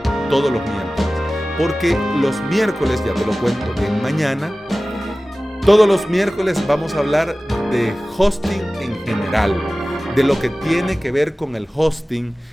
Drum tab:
CC |------------|------------|x-----------|------------|
RD |x-x-x-x-x-x-|x-x-x-------|------------|------------|
HH |------------|------------|--x-x-x-x-x-|x-x-x-x-x-x-|
SD |------o-----|------o-ooo-|------o-----|------o-----|
FT |------------|-----------o|------------|------------|
BD |o-----------|o-----------|o-----------|o-----------|

CC |------------|------------|
RD |------------|------------|
HH |x-x-x-x-x-x-|x-x-x-x-x-x-|
SD |------o-----|------o-----|
FT |------------|------------|
BD |o-----------|o---------o-|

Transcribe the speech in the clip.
todos los miércoles. Porque los miércoles, ya te lo cuento bien mañana, todos los miércoles vamos a hablar de hosting en general de lo que tiene que ver con el hosting,